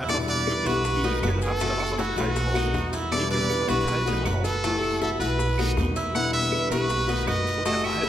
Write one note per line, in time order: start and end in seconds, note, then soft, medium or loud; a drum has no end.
0.00 0.60 E2 medium
0.08 0.46 B2 medium
0.08 0.45 D3 medium
0.08 0.46 G3 medium
0.08 0.46 B3 medium
0.08 0.47 E4 medium
0.08 0.18 D5 loud
0.08 high bongo medium
0.08 long guiro medium
0.08 claves medium
0.08 maracas medium
0.28 0.65 B4 medium
0.28 0.69 D5 loud
0.28 maracas soft
0.46 0.65 D3 soft
0.46 0.65 G3 medium
0.46 0.65 B3 medium
0.46 0.65 E4 medium
0.46 high bongo medium
0.46 short guiro medium
0.46 claves medium
0.46 maracas soft
0.66 1.19 B1 medium
0.66 0.85 D3 medium
0.66 0.85 G3 medium
0.66 0.84 B3 medium
0.66 0.84 E4 medium
0.66 1.03 F#4 medium
0.66 1.23 B4 loud
0.66 short guiro medium
0.66 maracas medium
0.84 muted nylon-string guitar stroke medium
0.84 high bongo medium
0.84 long guiro medium
0.84 maracas medium
1.03 1.21 D#3 medium
1.03 1.22 A3 medium
1.03 1.22 B3 medium
1.03 1.22 D#4 medium
1.03 1.22 F#4 medium
1.03 maracas soft
1.22 2.11 F#1 medium
1.22 1.59 D#3 soft
1.22 1.60 A3 medium
1.22 1.60 B3 medium
1.22 1.60 F#4 medium
1.22 1.60 B4 medium
1.22 high bongo medium
1.22 low bongo medium
1.22 short guiro medium
1.22 claves medium
1.22 maracas soft
1.41 2.01 A4 loud
1.41 short guiro medium
1.41 maracas medium
1.60 1.98 C3 medium
1.60 1.97 E3 medium
1.60 1.98 A3 medium
1.60 1.97 A3 medium
1.60 1.98 E4 medium
1.60 1.98 F#4 medium
1.60 high bongo medium
1.60 long guiro medium
1.60 maracas medium
1.80 claves medium
1.80 maracas soft
1.98 2.17 E3 soft
1.98 2.17 A3 medium
1.98 2.16 E4 medium
1.98 2.17 E4 medium
1.98 2.18 F#4 medium
1.98 2.15 F#4 medium
1.98 high bongo medium
1.98 short guiro medium
1.98 maracas soft
2.16 2.70 B1 medium
2.16 2.35 E3 medium
2.16 2.35 A3 medium
2.16 2.35 E4 medium
2.16 2.35 F#4 medium
2.16 2.90 F#4 medium
2.16 2.54 B4 medium
2.16 high bongo soft
2.16 short guiro medium
2.16 maracas medium
2.36 muted nylon-string guitar stroke medium
2.36 high bongo medium
2.36 long guiro medium
2.36 maracas medium
2.54 2.72 D#3 medium
2.54 2.72 A3 medium
2.54 2.73 B3 medium
2.54 2.92 D#4 medium
2.54 2.73 F#4 medium
2.54 high bongo soft
2.54 claves medium
2.54 maracas soft
2.73 3.63 E2 medium
2.73 3.11 D#3 medium
2.73 3.11 A3 soft
2.73 3.11 B3 medium
2.73 3.11 F#4 medium
2.73 high bongo medium
2.73 low bongo medium
2.73 short guiro medium
2.73 maracas soft
2.93 3.30 E4 medium
2.93 high bongo soft
2.93 short guiro medium
2.93 maracas medium
3.11 3.49 B2 medium
3.11 3.48 D3 medium
3.11 3.49 G3 medium
3.11 3.49 B3 medium
3.11 3.49 E4 medium
3.11 3.30 D5 loud
3.11 high bongo medium
3.11 claves medium
3.11 maracas medium
3.31 3.68 B4 medium
3.31 3.70 D5 loud
3.31 maracas soft
3.49 3.67 D3 medium
3.49 3.67 G3 medium
3.49 3.66 B3 medium
3.49 3.66 E4 medium
3.49 high bongo medium
3.49 short guiro medium
3.49 claves medium
3.49 maracas soft
3.67 4.21 B1 medium
3.67 3.87 D3 medium
3.67 3.87 G3 medium
3.67 3.86 B3 medium
3.67 3.86 E4 medium
3.67 4.05 F#4 medium
3.67 4.26 B4 loud
3.67 short guiro medium
3.67 maracas medium
3.87 muted nylon-string guitar stroke medium
3.87 high bongo medium
3.87 long guiro medium
3.87 maracas medium
4.05 4.24 D#3 medium
4.05 4.24 A3 medium
4.05 4.25 B3 medium
4.05 4.25 D#4 medium
4.05 4.24 F#4 medium
4.05 maracas soft
4.25 5.14 F#1 medium
4.25 4.62 D#3 medium
4.25 4.63 A3 medium
4.25 4.63 B3 medium
4.25 4.63 F#4 medium
4.25 4.62 B4 medium
4.25 high bongo medium
4.25 low bongo medium
4.25 short guiro medium
4.25 claves medium
4.25 maracas soft
4.44 4.97 A4 loud
4.44 short guiro medium
4.44 maracas medium
4.63 5.00 C3 medium
4.63 5.00 E3 medium
4.63 5.00 A3 medium
4.63 5.01 A3 medium
4.63 5.01 E4 medium
4.63 5.01 F#4 medium
4.63 high bongo medium
4.63 long guiro medium
4.63 maracas medium
4.83 claves medium
4.83 maracas soft
5.01 5.20 E3 medium
5.01 5.20 A3 medium
5.01 5.20 E4 medium
5.01 5.19 F#4 medium
5.01 5.11 A4 medium
5.01 high bongo medium
5.01 short guiro medium
5.01 maracas soft
5.20 5.73 B1 medium
5.20 5.39 E3 medium
5.20 5.39 A3 medium
5.20 5.39 E4 medium
5.20 5.38 F#4 medium
5.20 5.65 B4 medium
5.20 5.57 B4 medium
5.20 high bongo soft
5.20 short guiro medium
5.20 maracas medium
5.39 muted nylon-string guitar stroke medium
5.39 high bongo medium
5.39 long guiro medium
5.39 maracas medium
5.58 5.76 D#3 medium
5.58 5.76 A3 medium
5.58 5.77 B3 medium
5.58 5.95 D#4 medium
5.58 5.76 F#4 medium
5.58 high bongo soft
5.58 claves medium
5.58 maracas soft
5.77 6.65 E2 medium
5.77 6.14 D#3 medium
5.77 6.14 A3 soft
5.77 6.14 B3 medium
5.77 6.15 F#4 medium
5.77 high bongo medium
5.77 low bongo medium
5.77 short guiro medium
5.77 maracas soft
5.96 6.33 E4 medium
5.96 high bongo soft
5.96 short guiro medium
5.96 maracas medium
6.14 6.52 B2 medium
6.14 6.51 D3 medium
6.14 6.52 G3 medium
6.14 6.52 B3 medium
6.14 6.53 E4 medium
6.14 6.33 F#5 loud
6.14 high bongo medium
6.14 long guiro medium
6.14 claves medium
6.14 maracas medium
6.33 6.70 B4 medium
6.33 6.69 E5 loud
6.33 maracas soft
6.52 6.71 D3 medium
6.52 6.71 G3 medium
6.52 6.70 B3 medium
6.52 6.70 E4 medium
6.52 high bongo medium
6.52 short guiro medium
6.52 claves medium
6.52 maracas soft
6.70 7.24 B1 medium
6.70 6.90 D3 medium
6.70 6.90 G3 medium
6.70 6.89 B3 medium
6.70 6.89 E4 medium
6.70 7.08 F#4 medium
6.70 7.29 B4 medium
6.70 short guiro medium
6.70 maracas medium
6.90 muted nylon-string guitar stroke medium
6.90 high bongo medium
6.90 long guiro medium
6.90 maracas medium
7.08 7.26 D#3 medium
7.08 7.26 A3 medium
7.08 7.27 B3 medium
7.08 7.27 D#4 medium
7.08 7.27 F#4 medium
7.08 maracas soft
7.26 8.08 F#1 medium
7.26 7.64 D#3 medium
7.26 7.64 A3 soft
7.26 7.65 B3 medium
7.26 7.65 F#4 medium
7.26 7.65 B4 medium
7.26 7.65 D#5 medium
7.26 high bongo medium
7.26 low bongo medium
7.26 short guiro medium
7.26 claves medium
7.26 maracas soft
7.47 short guiro medium
7.47 maracas medium
7.64 8.02 C3 medium
7.64 8.01 E3 medium
7.64 8.02 A3 medium
7.64 8.03 A3 medium
7.64 8.02 E4 medium
7.64 8.02 F#4 medium
7.64 7.86 D#5 loud
7.64 high bongo medium
7.64 long guiro medium
7.64 maracas medium
7.84 8.08 E5 medium
7.84 claves medium
7.84 maracas soft
8.02 8.08 E3 medium
8.02 8.08 A3 medium
8.02 8.08 E4 medium
8.02 8.08 F#4 medium
8.02 high bongo medium
8.02 short guiro medium
8.02 maracas soft